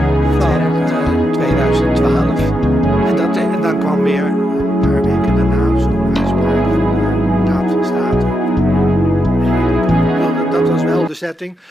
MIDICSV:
0, 0, Header, 1, 4, 480
1, 0, Start_track
1, 0, Tempo, 882353
1, 1540, Time_signature, 4, 2, 24, 8
1, 6027, End_track
2, 0, Start_track
2, 0, Title_t, "Analog polysynth"
2, 0, Program_c, 0, 90
2, 0, Control_c, 0, 64, 127
2, 0, Note_on_c, 0, 52, 89
2, 0, Note_on_c, 0, 59, 81
2, 0, Note_on_c, 0, 61, 79
2, 0, Note_on_c, 0, 63, 80
2, 0, Note_on_c, 0, 68, 94
2, 789, Note_off_c, 0, 52, 0
2, 791, Note_off_c, 0, 59, 0
2, 793, Note_off_c, 0, 61, 0
2, 795, Note_off_c, 0, 63, 0
2, 797, Note_off_c, 0, 68, 0
2, 811, Note_on_c, 0, 52, 85
2, 815, Note_on_c, 0, 59, 79
2, 819, Note_on_c, 0, 61, 78
2, 823, Note_on_c, 0, 63, 80
2, 827, Note_on_c, 0, 68, 93
2, 1509, Note_off_c, 0, 52, 0
2, 1511, Note_off_c, 0, 59, 0
2, 1513, Note_off_c, 0, 61, 0
2, 1515, Note_off_c, 0, 63, 0
2, 1517, Note_off_c, 0, 68, 0
2, 1531, Note_on_c, 0, 54, 87
2, 1535, Note_on_c, 0, 57, 84
2, 1539, Note_on_c, 0, 61, 84
2, 1543, Note_on_c, 0, 64, 84
2, 1546, Control_c, 0, 64, 0
2, 1547, Note_on_c, 0, 68, 95
2, 1628, Control_c, 0, 64, 127
2, 2709, Note_off_c, 0, 54, 0
2, 2711, Note_off_c, 0, 57, 0
2, 2713, Note_off_c, 0, 61, 0
2, 2715, Note_off_c, 0, 64, 0
2, 2717, Note_off_c, 0, 68, 0
2, 2732, Note_on_c, 0, 54, 84
2, 2736, Note_on_c, 0, 57, 76
2, 2740, Note_on_c, 0, 61, 78
2, 2744, Note_on_c, 0, 64, 74
2, 2748, Note_on_c, 0, 68, 94
2, 3429, Note_off_c, 0, 54, 0
2, 3431, Note_off_c, 0, 57, 0
2, 3433, Note_off_c, 0, 61, 0
2, 3435, Note_off_c, 0, 64, 0
2, 3437, Note_off_c, 0, 68, 0
2, 3451, Note_on_c, 0, 54, 88
2, 3456, Note_on_c, 0, 59, 83
2, 3459, Note_on_c, 0, 63, 80
2, 3463, Note_on_c, 0, 64, 79
2, 3466, Control_c, 0, 64, 0
2, 3468, Note_on_c, 0, 68, 98
2, 3556, Control_c, 0, 64, 127
2, 4629, Note_off_c, 0, 54, 0
2, 4631, Note_off_c, 0, 59, 0
2, 4633, Note_off_c, 0, 63, 0
2, 4635, Note_off_c, 0, 64, 0
2, 4637, Note_off_c, 0, 68, 0
2, 4656, Note_on_c, 0, 54, 71
2, 4658, Note_on_c, 0, 59, 67
2, 4659, Note_on_c, 0, 63, 66
2, 4662, Note_on_c, 0, 64, 64
2, 4664, Note_on_c, 0, 68, 78
2, 5111, Note_off_c, 0, 54, 0
2, 5113, Note_off_c, 0, 59, 0
2, 5113, Note_off_c, 0, 63, 0
2, 5115, Note_off_c, 0, 64, 0
2, 5115, Note_off_c, 0, 68, 0
2, 5136, Note_on_c, 0, 54, 88
2, 5139, Note_on_c, 0, 59, 80
2, 5141, Note_on_c, 0, 63, 78
2, 5143, Note_on_c, 0, 64, 79
2, 5145, Note_on_c, 0, 68, 93
2, 5352, Note_off_c, 0, 54, 0
2, 5353, Note_off_c, 0, 59, 0
2, 5354, Note_off_c, 0, 63, 0
2, 5355, Note_off_c, 0, 64, 0
2, 5356, Note_off_c, 0, 68, 0
2, 5372, Note_on_c, 0, 52, 88
2, 5376, Note_on_c, 0, 59, 82
2, 5380, Note_on_c, 0, 61, 80
2, 5384, Note_on_c, 0, 63, 85
2, 5386, Control_c, 0, 64, 0
2, 5388, Note_on_c, 0, 68, 101
2, 5483, Control_c, 0, 64, 127
2, 6027, Note_off_c, 0, 52, 0
2, 6027, Note_off_c, 0, 59, 0
2, 6027, Note_off_c, 0, 61, 0
2, 6027, Note_off_c, 0, 63, 0
2, 6027, Note_off_c, 0, 68, 0
2, 6027, End_track
3, 0, Start_track
3, 0, Title_t, "Fingered electric bass"
3, 0, Program_c, 1, 33
3, 0, Note_on_c, 1, 37, 93
3, 274, Note_off_c, 1, 37, 0
3, 578, Note_on_c, 1, 40, 78
3, 661, Note_off_c, 1, 40, 0
3, 819, Note_on_c, 1, 35, 77
3, 1235, Note_off_c, 1, 35, 0
3, 1299, Note_on_c, 1, 32, 75
3, 1382, Note_off_c, 1, 32, 0
3, 1429, Note_on_c, 1, 37, 89
3, 1499, Note_off_c, 1, 37, 0
3, 1540, Note_on_c, 1, 30, 87
3, 1622, Note_off_c, 1, 30, 0
3, 2629, Note_on_c, 1, 37, 90
3, 2700, Note_off_c, 1, 37, 0
3, 2741, Note_on_c, 1, 30, 91
3, 2823, Note_off_c, 1, 30, 0
3, 2870, Note_on_c, 1, 35, 75
3, 3220, Note_off_c, 1, 35, 0
3, 3220, Note_on_c, 1, 28, 86
3, 3349, Note_off_c, 1, 28, 0
3, 3349, Note_on_c, 1, 30, 88
3, 3589, Note_off_c, 1, 30, 0
3, 3589, Note_on_c, 1, 32, 97
3, 4116, Note_off_c, 1, 32, 0
3, 4419, Note_on_c, 1, 35, 78
3, 4502, Note_off_c, 1, 35, 0
3, 4659, Note_on_c, 1, 30, 80
3, 5026, Note_off_c, 1, 30, 0
3, 5029, Note_on_c, 1, 35, 78
3, 5315, Note_off_c, 1, 35, 0
3, 5379, Note_on_c, 1, 33, 88
3, 5462, Note_off_c, 1, 33, 0
3, 6027, End_track
4, 0, Start_track
4, 0, Title_t, "Muted fingered electric bass strokes"
4, 2501, Note_on_c, 9, 29, 42
4, 2555, Note_off_c, 9, 29, 0
4, 6027, End_track
0, 0, End_of_file